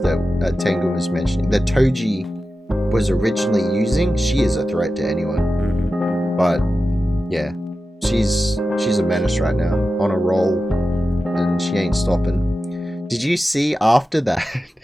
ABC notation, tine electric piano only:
X:1
M:4/4
L:1/16
Q:"Swing 16ths" 1/4=90
K:Fm
V:1 name="Tine electric piano"
[F,CAe]3 [F,CAe] [F,CAe]8- [F,CAe]2 z2 | [A,EGc]3 [A,EGc] [A,EGc]6 [A,EGc]4 [A,EGc]2 | [F,CAe]3 [F,CAe] [F,CAe]8- [F,CAe]2 z2 | [A,EGc]3 [A,EGc] [A,EGc]6 [A,EGc]4 [A,EGc]2 |
[F,CAe]3 [F,CAe] [F,CAe]8- [F,CAe]2 z2 |]